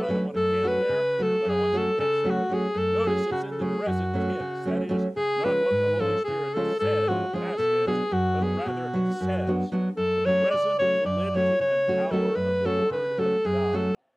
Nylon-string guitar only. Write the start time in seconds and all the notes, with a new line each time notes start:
0.08 F#3 A3 C#4 F#4
0.34 F#2
0.63 F#3 A3 C#4 F#4
0.89 C#3
1.19 F#3 A3 C#4 F#4
1.45 F#2
1.73 F#3 A3 C#4 F#4
1.99 C#3
2.24 F#3 A3 C#4 F#4
2.49 F#3 A3 C#4 F#4
2.74 F#2
3.05 F#3 A3 C#4 F#4
3.31 C#3
3.60 F#3 A3 C#4 F#4
3.86 F#2
4.14 F#3 A3 C#4 F#4
4.40 C#3
4.65 F#3 A3 C#4 F#4
4.89 F#3 A3 C#4 F#4
5.16 C#3
5.44 F3 G#3 C#4 F4
5.70 G#2
5.99 F3 G#3 C#4 F4
6.28 C#3
6.56 F3 G#3 C#4 F4
6.81 G#2
7.08 F3 G#3 C#4 F4
7.33 F3 G#3 C#4 F4
7.58 B2
7.86 F#3 B3 D4 F#4
8.11 F#2
8.40 F#3 B3 D4 F#4
8.66 B2
8.93 F#3 B3 D4 F#4
9.21 F#2
9.47 F#3 B3 D4 F#4
9.72 F#3 B3 D4 F#4
9.97 F#2
10.26 F#3 A3 C#4 F#4
10.53 C#3
10.80 F#3 A3 C#4 F#4
11.05 F#2
11.34 F#3 A3 C#4 F#4
11.60 C#3
11.87 F#3 A3 C#4 F#4
12.11 F#3 A3 C#4 F#4
12.35 F#2
12.65 F#3 A3 C#4 F#4
12.90 C#3
13.17 F#3 A3 C#4 F#4
13.45 F#2
13.73 F#3 A3 C#4 F#4